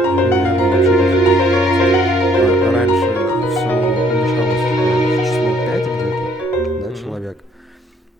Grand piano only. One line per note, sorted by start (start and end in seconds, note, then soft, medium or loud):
0.04 0.22 A#5 medium
0.18 0.35 C5 medium
0.32 0.49 F#5 medium
0.45 0.63 F5 loud
0.59 0.76 A#5 medium
0.73 0.90 C5 medium
0.86 1.03 A#4 loud
0.99 1.17 C5 medium
1.13 1.30 A#4 medium
1.26 1.44 A#5 loud
1.39 1.57 C5 medium
1.53 1.71 C#5 medium
1.67 1.84 A#5 medium
1.80 1.98 C5 medium
1.94 2.11 F#5 medium
2.07 2.25 F5 medium
2.20 2.38 A#5 medium
2.34 2.52 C5 medium
2.48 2.65 A#4 medium
2.61 2.79 C5 medium
2.75 2.92 A#4 medium
2.89 3.06 A#5 loud
3.02 3.19 C5 medium
3.16 3.33 C#5 medium
3.29 3.47 A#5 medium
3.43 3.60 B4 medium
3.56 3.73 F#5 medium
3.69 3.87 D#5 medium
3.83 4.01 A#5 medium
3.97 4.14 B4 medium
4.10 4.28 A#4 medium
4.24 4.41 B4 medium
4.37 4.55 A#4 medium
4.50 4.68 A#5 medium
4.64 4.81 B4 medium
4.78 4.95 C#5 medium
4.91 5.08 A#5 medium
5.04 5.22 B4 medium
5.18 5.36 F#5 medium
5.31 5.49 D#5 medium
5.45 5.62 A#5 medium
5.58 5.76 B4 soft
5.72 5.89 A#4 medium
5.85 6.03 B4 soft
5.99 6.17 A#4 medium
6.12 6.30 A#5 medium
6.26 6.44 B4 medium
6.39 6.57 C#5 medium
6.53 6.78 C5 medium